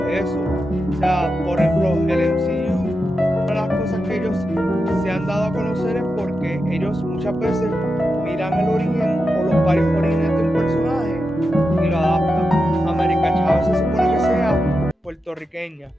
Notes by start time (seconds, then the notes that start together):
Already playing: B1 F#2 F#3 B4 D5
0.00 D4
0.17 F#4
0.35 D4
0.46 D2
0.70 F#3
0.88 D3
1.03 D4 F#5
1.22 B4
1.40 D4
1.57 E2 E5
1.76 G3
1.94 E3
2.10 C4 C5
2.31 C5
2.49 C4
2.67 F#2
2.85 F#3
3.02 C#3
3.18 C#4 E5
3.36 A#4
3.54 C#4
3.70 G2 D5
3.90 F#3
4.10 B3 B4
4.30 F#2
4.49 E3
4.57 A#4
4.68 A#3 G4
4.88 B1 A#4
5.13 D3
5.35 F#2
5.55 B3 B4
5.79 F#4
6.00 B3
6.20 F#2
6.41 D3
6.62 F#2
6.82 B3
7.03 F#4
7.25 B3
7.44 B1 A4
7.65 D#3
7.72 B4
7.84 B3
8.00 D#4 E5
8.19 B3
8.26 D#5
8.37 D#3
8.52 F#2 F#5
8.70 D#3
8.87 B3
9.00 D#4 E5
9.20 B3
9.27 D#5
9.37 D#3
9.51 E2 C#5
9.69 E3
9.77 B4
9.88 D4
10.03 E4 D5
10.22 D4
10.28 C#5
10.39 E3
10.55 B2 B4
10.74 E3
10.89 D4
11.06 E4
11.21 D4
11.37 E3
11.53 E2 C#5
11.70 F#3
11.78 D5
11.87 C#4
12.03 F#4 G5
12.22 C#4
12.28 F#5
12.37 F#3
12.51 E2 A#5
12.70 E3
12.84 C#4
12.99 F#4 G5
13.16 C#4
13.23 F#5
13.34 F#3
13.48 D2 E5
13.66 F#3
13.73 D5
13.84 B3
13.99 F#4 F#5
14.17 B3
14.23 E5
14.33 F#3
14.49 D2 D5
14.66 D3
14.82 B3